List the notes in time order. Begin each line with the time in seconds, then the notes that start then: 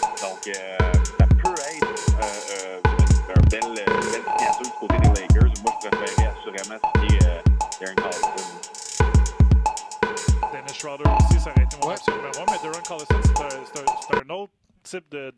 0.03 closed hi-hat, high woodblock
0.17 open hi-hat
0.43 closed hi-hat
0.54 closed hi-hat
0.80 kick, cross-stick, high woodblock
0.94 kick, closed hi-hat
1.05 closed hi-hat
1.20 kick
1.31 kick
1.45 closed hi-hat, high woodblock
1.57 closed hi-hat
1.60 closed hi-hat
1.64 closed hi-hat
1.67 closed hi-hat
1.71 closed hi-hat
1.74 closed hi-hat
1.77 closed hi-hat
1.79 cross-stick, closed hi-hat
1.97 open hi-hat
2.08 kick, closed hi-hat
2.22 open hi-hat, high woodblock
2.28 open hi-hat
2.34 open hi-hat
2.41 open hi-hat
2.48 closed hi-hat
2.51 closed hi-hat
2.55 closed hi-hat
2.59 closed hi-hat
2.85 kick, cross-stick, high woodblock
2.99 kick, closed hi-hat
3.07 kick, closed hi-hat
3.10 closed hi-hat
3.15 closed hi-hat
3.36 kick
3.40 kick
3.43 kick
3.47 kick, closed hi-hat
3.62 closed hi-hat, high woodblock
3.76 closed hi-hat
3.87 cross-stick
3.91 cross-stick
3.94 cross-stick
3.98 cross-stick
4.02 cross-stick, open hi-hat
4.04 cross-stick, open hi-hat
4.07 cross-stick, open hi-hat
4.10 cross-stick, closed hi-hat
4.27 high woodblock
4.30 high woodblock
4.33 high woodblock
4.36 open hi-hat, high woodblock
4.38 high woodblock
4.42 high woodblock
4.46 high woodblock
4.49 closed hi-hat, high woodblock
4.64 closed hi-hat
4.90 kick, cross-stick
4.99 kick
5.04 kick, closed hi-hat, high woodblock
5.07 kick
5.16 closed hi-hat
5.30 kick, closed hi-hat
5.41 kick
5.56 closed hi-hat
5.67 closed hi-hat, high woodblock
5.81 closed hi-hat
5.92 cross-stick
6.07 open hi-hat
6.18 kick, closed hi-hat, high woodblock
6.58 closed hi-hat
6.64 closed hi-hat
6.84 high woodblock
6.95 kick, cross-stick
7.09 kick, closed hi-hat
7.21 kick, closed hi-hat
7.46 kick
7.61 closed hi-hat, high woodblock
7.72 closed hi-hat
7.86 closed hi-hat
7.98 cross-stick
8.12 open hi-hat
8.23 closed hi-hat, high woodblock
8.38 open hi-hat
8.63 closed hi-hat
8.75 closed hi-hat
8.78 closed hi-hat
8.82 closed hi-hat
8.85 closed hi-hat
8.89 closed hi-hat
8.92 closed hi-hat
8.95 closed hi-hat
8.97 kick, cross-stick, closed hi-hat, high woodblock
9.14 kick, closed hi-hat
9.26 closed hi-hat
9.40 kick
9.51 kick
9.66 closed hi-hat, high woodblock
9.77 closed hi-hat
9.91 closed hi-hat
10.03 cross-stick
10.17 open hi-hat
10.28 kick, closed hi-hat
10.43 high woodblock
10.68 closed hi-hat
10.80 closed hi-hat
11.05 kick, cross-stick, high woodblock
11.08 high woodblock
11.11 high woodblock
11.14 high woodblock
11.17 kick, closed hi-hat, high woodblock
11.31 kick, closed hi-hat
11.57 kick
11.71 closed hi-hat
11.82 closed hi-hat, high woodblock
11.97 closed hi-hat
12.08 cross-stick
12.34 closed hi-hat
12.48 open hi-hat, high woodblock
12.74 closed hi-hat
12.85 closed hi-hat
12.99 closed hi-hat
13.10 kick, cross-stick
13.25 kick, closed hi-hat
13.36 closed hi-hat, high woodblock
13.50 closed hi-hat
13.76 closed hi-hat
13.87 closed hi-hat, high woodblock
14.02 closed hi-hat
14.13 cross-stick